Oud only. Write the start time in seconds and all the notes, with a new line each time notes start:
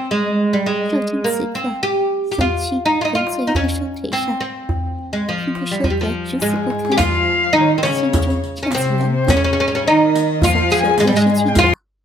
0.11 G#3
0.53 G3
0.66 G#3
1.24 A#3
1.55 C4
1.83 G4
2.31 G4
2.41 F4
2.85 D#4
3.01 D#4 F4
3.15 F4
3.47 D#4
3.56 C#4
4.13 C4
4.40 C4
5.13 G#3
5.29 F3
5.71 G3
5.84 F3
5.90 G3
6.01 F3
6.42 G#3
6.92 G4
6.98 F4
7.53 D#4
7.78 C4
7.83 C#4
8.63 C#4
8.75 C4
9.30 C#4
9.37 C#4
9.44 C#4
9.53 C#4
9.60 C#4
9.68 C#4
9.75 C#4
9.88 D#4
10.44 F4
10.72 G#4
11.00 G#3
11.07 G3
11.17 G#3
11.59 F4